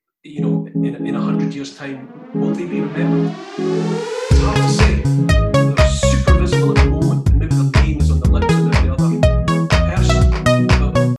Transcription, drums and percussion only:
4.31 kick loud
4.31 closed hi-hat medium
4.31 crash loud
4.56 open hi-hat medium
4.80 kick loud
4.80 clap loud
4.80 closed hi-hat medium
5.05 open hi-hat medium
5.30 kick loud
5.30 closed hi-hat medium
5.54 open hi-hat medium
5.79 kick loud
5.79 clap loud
5.79 closed hi-hat medium
6.03 open hi-hat medium
6.28 kick loud
6.28 closed hi-hat medium
6.53 open hi-hat medium
6.77 kick loud
6.77 clap loud
6.77 closed hi-hat medium
7.02 open hi-hat medium
7.26 kick loud
7.26 closed hi-hat medium
7.51 open hi-hat medium
7.75 kick loud
7.75 clap loud
7.75 closed hi-hat medium
8.00 open hi-hat medium
8.25 kick loud
8.25 closed hi-hat medium
8.49 open hi-hat medium
8.74 kick loud
8.74 clap loud
8.74 closed hi-hat medium
8.98 open hi-hat medium
9.23 kick loud
9.23 closed hi-hat medium
9.48 open hi-hat medium
9.72 kick loud
9.72 clap loud
9.72 closed hi-hat medium
9.97 open hi-hat medium
10.21 kick loud
10.21 closed hi-hat medium
10.34 clap medium
10.46 open hi-hat medium
10.71 kick loud
10.71 clap loud
10.71 closed hi-hat medium
10.95 open hi-hat medium

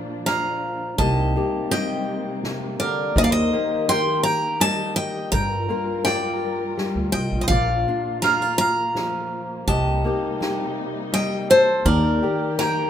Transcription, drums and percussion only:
0.26 snare medium
0.26 ride soft
0.98 kick medium
0.98 ride soft
1.71 snare medium
1.71 ride soft
2.43 snare medium
2.43 ride soft
3.16 kick loud
3.88 snare medium
3.88 ride medium
4.61 snare medium
4.61 ride medium
5.33 kick medium
5.33 ride soft
5.69 ride medium
6.05 snare medium
6.77 snare medium
6.77 ride soft
7.49 kick loud
7.49 ride soft
8.22 snare medium
8.22 ride medium
8.95 snare medium
8.95 ride medium
9.68 kick medium
9.68 ride medium
10.04 ride medium
10.41 snare medium
10.41 ride medium
11.13 snare medium
11.13 ride medium
11.86 kick medium
12.58 snare medium

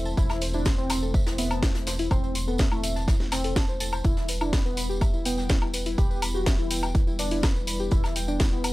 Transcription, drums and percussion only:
0.05 tambourine soft
0.17 kick loud
0.17 closed hi-hat medium
0.17 tambourine medium
0.29 snare soft
0.29 tambourine soft
0.29 low woodblock medium
0.41 closed hi-hat medium
0.41 open hi-hat loud
0.41 tambourine medium
0.53 tambourine soft
0.65 kick loud
0.65 snare loud
0.65 closed hi-hat loud
0.65 tambourine medium
0.78 tambourine soft
0.90 snare loud
0.90 closed hi-hat medium
0.90 open hi-hat loud
0.90 tambourine medium
0.90 low woodblock medium
1.03 tambourine soft
1.14 kick loud
1.14 closed hi-hat medium
1.14 tambourine medium
1.26 snare loud
1.26 closed hi-hat medium
1.26 tambourine soft
1.38 open hi-hat loud
1.38 tambourine medium
1.51 closed hi-hat medium
1.51 tambourine soft
1.51 low woodblock medium
1.63 kick loud
1.63 snare loud
1.63 closed hi-hat medium
1.63 tambourine medium
1.75 snare loud
1.75 closed hi-hat medium
1.75 tambourine soft
1.87 snare loud
1.87 closed hi-hat medium
1.87 open hi-hat loud
1.87 tambourine medium
1.99 open hi-hat medium
1.99 tambourine soft
2.11 kick loud
2.11 closed hi-hat medium
2.11 tambourine soft
2.11 low woodblock medium
2.24 tambourine soft
2.35 closed hi-hat medium
2.35 open hi-hat loud
2.35 tambourine medium
2.48 tambourine soft
2.58 kick loud
2.58 snare loud
2.58 closed hi-hat medium
2.58 tambourine medium
2.72 tambourine soft
2.72 low woodblock medium
2.83 closed hi-hat medium
2.83 open hi-hat loud
2.83 tambourine medium
2.96 snare soft
2.96 tambourine soft
3.08 kick loud
3.08 snare loud
3.08 closed hi-hat medium
3.08 tambourine soft
3.20 snare soft
3.20 tambourine soft
3.32 snare loud
3.32 closed hi-hat medium
3.32 open hi-hat loud
3.32 tambourine medium
3.32 low woodblock medium
3.44 open hi-hat medium
3.44 tambourine soft
3.56 kick loud
3.56 snare loud
3.56 closed hi-hat medium
3.56 tambourine medium
3.69 tambourine soft
3.80 closed hi-hat medium
3.80 open hi-hat loud
3.80 tambourine medium
3.93 tambourine soft
3.93 low woodblock medium
4.04 kick loud
4.04 closed hi-hat medium
4.04 tambourine medium
4.17 snare medium
4.17 tambourine soft
4.28 closed hi-hat medium
4.28 open hi-hat loud
4.28 tambourine medium
4.41 tambourine soft
4.41 low woodblock medium
4.53 kick loud
4.53 snare loud
4.53 closed hi-hat medium
4.53 tambourine medium
4.66 tambourine soft
4.77 closed hi-hat medium
4.77 open hi-hat loud
4.77 tambourine medium
4.91 tambourine soft
5.01 kick loud
5.01 closed hi-hat medium
5.01 tambourine medium
5.01 low woodblock medium
5.14 tambourine soft
5.25 closed hi-hat medium
5.25 open hi-hat loud
5.25 tambourine loud
5.38 snare soft
5.38 tambourine soft
5.49 kick loud
5.49 snare loud
5.49 closed hi-hat medium
5.49 tambourine medium
5.62 tambourine soft
5.62 low woodblock medium
5.74 closed hi-hat medium
5.74 open hi-hat loud
5.74 tambourine medium
5.86 open hi-hat medium
5.86 tambourine soft
5.98 kick loud
5.98 closed hi-hat medium
5.98 tambourine medium
6.11 tambourine soft
6.22 closed hi-hat medium
6.22 open hi-hat loud
6.22 tambourine medium
6.22 low woodblock medium
6.35 tambourine soft
6.46 kick loud
6.46 snare loud
6.46 closed hi-hat loud
6.46 tambourine medium
6.59 tambourine soft
6.71 closed hi-hat medium
6.71 open hi-hat loud
6.71 tambourine loud
6.83 snare soft
6.83 tambourine soft
6.83 low woodblock medium
6.95 kick loud
6.95 closed hi-hat medium
6.95 tambourine medium
7.07 tambourine soft
7.19 open hi-hat loud
7.19 open hi-hat medium
7.19 tambourine loud
7.31 open hi-hat medium
7.31 tambourine soft
7.43 kick loud
7.43 snare loud
7.43 closed hi-hat loud
7.43 tambourine medium
7.43 low woodblock medium
7.56 tambourine soft
7.67 closed hi-hat medium
7.67 open hi-hat loud
7.67 tambourine loud
7.79 tambourine soft
7.91 kick loud
7.91 closed hi-hat medium
7.91 tambourine medium
8.03 snare medium
8.03 tambourine soft
8.03 low woodblock medium
8.16 closed hi-hat medium
8.16 open hi-hat loud
8.16 tambourine medium
8.28 tambourine soft
8.40 kick loud
8.40 snare loud
8.40 closed hi-hat loud
8.40 tambourine medium
8.52 tambourine soft
8.64 closed hi-hat medium
8.64 open hi-hat loud
8.64 tambourine medium
8.64 low woodblock medium

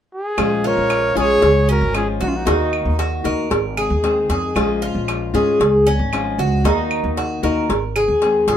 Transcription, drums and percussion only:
0.38 cowbell loud
0.38 claves medium
0.90 cowbell medium
0.90 claves medium
1.42 cowbell loud
1.94 cowbell medium
1.94 claves medium
2.47 cowbell loud
2.73 claves medium
2.99 cowbell medium
3.51 cowbell loud
3.77 claves medium
4.04 cowbell medium
4.30 cowbell medium
4.56 cowbell loud
4.56 claves medium
5.08 cowbell medium
5.08 claves medium
5.61 cowbell loud
6.13 cowbell medium
6.13 claves medium
6.65 cowbell loud
6.91 claves medium
7.17 cowbell medium
7.70 cowbell loud
7.96 claves medium
8.22 cowbell medium
8.48 cowbell medium

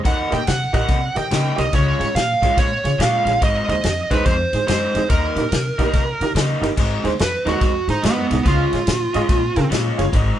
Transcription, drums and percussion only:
0.05 kick loud
0.05 snare soft
0.05 ride medium
0.32 snare soft
0.32 ride medium
0.47 snare loud
0.47 ride medium
0.74 kick medium
0.74 snare soft
0.74 ride medium
0.88 kick loud
0.88 snare soft
0.88 ride medium
1.16 snare soft
1.16 ride medium
1.31 snare loud
1.31 ride medium
1.58 snare soft
1.58 ride medium
1.73 kick loud
1.73 snare soft
1.73 ride medium
2.01 snare soft
2.01 ride medium
2.16 snare loud
2.16 ride medium
2.42 kick medium
2.42 snare soft
2.42 ride medium
2.58 kick loud
2.58 snare soft
2.58 ride medium
2.85 snare soft
2.85 ride medium
3.00 snare loud
3.00 ride medium
3.27 snare soft
3.27 ride medium
3.42 kick loud
3.42 snare soft
3.42 ride medium
3.69 snare soft
3.69 ride medium
3.84 snare loud
3.84 ride medium
4.11 kick medium
4.11 snare soft
4.11 ride medium
4.26 kick loud
4.26 snare soft
4.26 ride medium
4.53 snare soft
4.53 ride medium
4.68 snare loud
4.68 ride medium
4.95 snare soft
4.95 ride medium
5.10 kick loud
5.10 snare soft
5.10 ride medium
5.36 snare soft
5.36 ride medium
5.52 snare loud
5.52 ride medium
5.79 kick medium
5.79 snare soft
5.79 ride medium
5.93 kick loud
5.93 snare soft
5.93 ride medium
6.21 snare soft
6.21 ride medium
6.36 snare loud
6.36 ride medium
6.63 snare soft
6.63 ride medium
6.77 kick medium
6.77 snare soft
6.77 crash medium
7.05 snare soft
7.05 ride medium
7.19 snare loud
7.19 ride medium
7.47 snare soft
7.47 ride medium
7.61 kick loud
7.61 snare soft
7.61 ride medium
7.89 snare soft
7.89 ride medium
8.03 snare loud
8.03 ride medium
8.31 snare soft
8.31 ride medium
8.46 kick loud
8.46 snare soft
8.46 ride medium
8.73 snare soft
8.73 ride medium
8.87 snare loud
8.87 ride medium
9.14 snare soft
9.14 ride medium
9.29 kick loud
9.29 snare soft
9.29 ride medium
9.56 snare soft
9.56 ride medium
9.72 snare loud
9.72 ride medium
9.99 snare soft
9.99 ride medium
10.13 kick loud
10.13 snare soft
10.13 ride medium

